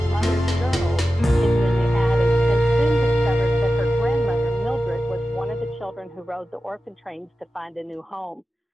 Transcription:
0.00 0.69 F1 medium
0.00 0.21 F3 medium
0.00 0.21 A3 medium
0.00 0.22 C4 medium
0.00 1.27 D#4 medium
0.00 0.18 F4 medium
0.00 0.23 F4 loud
0.00 0.23 A4 loud
0.00 1.21 A4 medium
0.00 1.21 F5 medium
0.00 1.21 C6 medium
0.21 1.18 F3 medium
0.21 0.73 F3 medium
0.21 1.19 A3 medium
0.21 1.19 C4 medium
0.21 0.73 C4 medium
0.21 1.19 F4 medium
0.21 0.73 F4 medium
0.21 snare medium
0.21 ride medium
0.25 0.71 A4 medium
0.48 snare medium
0.72 1.20 F1 medium
0.72 1.25 C4 soft
0.72 1.25 F4 medium
0.72 1.24 A4 medium
0.72 snare medium
0.72 ride medium
0.99 snare medium
1.17 5.65 A#2 medium
1.17 5.63 A#3 medium
1.23 5.67 A#1 medium
1.23 5.68 A#1 loud
1.23 5.71 D3 medium
1.23 5.74 F3 medium
1.23 5.67 D4 medium
1.23 5.68 D4 medium
1.23 5.68 A#4 medium
1.23 5.69 A#4 loud
1.23 5.68 F5 medium
1.23 kick medium
1.23 floor tom loud
1.23 open hi-hat medium
1.27 5.78 A#3 medium
1.27 5.71 F4 medium
1.34 5.82 D4 medium
1.34 5.85 A#4 medium

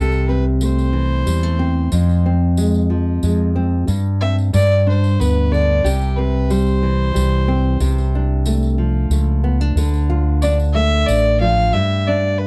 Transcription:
0.00 1.23 C2 medium
0.00 0.94 C3 medium
0.00 0.27 A4 medium
0.12 tambourine soft
0.29 1.59 C4 soft
0.29 0.44 B4 medium
0.61 1.26 A3 soft
0.61 2.22 C5 medium
0.61 tambourine medium
0.79 tambourine soft
0.93 1.88 E3 medium
1.26 1.89 E2 medium
1.26 1.43 G3 medium
1.26 tambourine medium
1.43 1.92 A3 soft
1.59 1.88 C4 medium
1.92 3.85 F2 medium
1.92 3.19 F2 medium
1.92 tambourine medium
2.09 tambourine soft
2.26 3.54 C4 medium
2.57 3.22 G#3 medium
2.57 tambourine medium
2.74 tambourine soft
2.90 3.84 F3 medium
3.23 3.85 F2 medium
3.23 3.85 G#3 soft
3.23 tambourine medium
3.56 3.85 C4 medium
3.87 4.50 G2 medium
3.87 4.51 G2 medium
3.87 tambourine medium
4.21 4.51 C4 soft
4.21 4.36 E5 medium
4.21 tambourine soft
4.38 tambourine soft
4.53 5.81 G2 medium
4.53 5.16 G2 medium
4.53 4.85 D5 medium
4.53 tambourine medium
4.71 tambourine soft
4.87 5.81 D4 soft
4.87 5.22 C5 medium
5.04 tambourine soft
5.20 5.82 D2 medium
5.20 5.81 B3 medium
5.20 5.53 B4 medium
5.20 tambourine medium
5.52 5.85 D3 medium
5.52 5.86 D5 medium
5.52 tambourine soft
5.84 7.11 C2 medium
5.84 6.83 C3 medium
5.84 6.18 G4 medium
5.84 tambourine medium
6.02 tambourine soft
6.16 7.47 C4 soft
6.16 6.52 B4 medium
6.50 7.13 G3 medium
6.50 8.14 C5 medium
6.50 tambourine medium
6.67 tambourine soft
6.83 7.77 E3 medium
7.14 7.78 C2 medium
7.14 7.80 G3 soft
7.14 tambourine medium
7.48 7.77 C4 medium
7.80 9.08 C2 loud
7.80 8.79 C3 medium
7.80 tambourine medium
7.98 tambourine soft
8.15 9.43 D4 medium
8.46 9.11 A3 medium
8.46 tambourine medium
8.63 tambourine soft
8.78 9.73 F3 medium
9.10 9.73 C#2 medium
9.10 9.73 A3 medium
9.10 tambourine medium
9.44 9.61 B3 medium
9.61 9.77 D4 medium
9.76 11.04 D2 medium
9.76 11.08 D3 medium
9.76 tambourine medium
9.94 tambourine soft
10.10 11.70 F4 medium
10.42 11.70 D4 medium
10.42 10.57 D5 medium
10.42 tambourine medium
10.60 tambourine soft
10.73 11.70 A3 medium
10.73 11.08 E5 loud
11.06 11.71 A1 medium
11.06 11.40 D5 loud
11.06 tambourine medium
11.40 11.74 F3 medium
11.40 11.75 F5 loud
11.73 12.47 G2 medium
11.73 12.09 E5 medium
12.07 12.47 D4 medium
12.07 12.40 D5 medium
12.39 12.47 B4 medium

